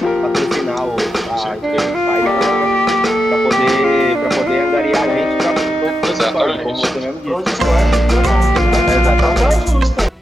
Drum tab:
CC |----------------|----------------|----------------|x---------------|
SH |----------------|----------------|----------------|-xxxxx-xxx-xxx-x|
SD |--rr--rr---r---r|--rr--rr---r---r|--rr--rr---r---r|--rr--rr---r---r|
BD |----------------|----------------|----------------|o---o-o-o-o-----|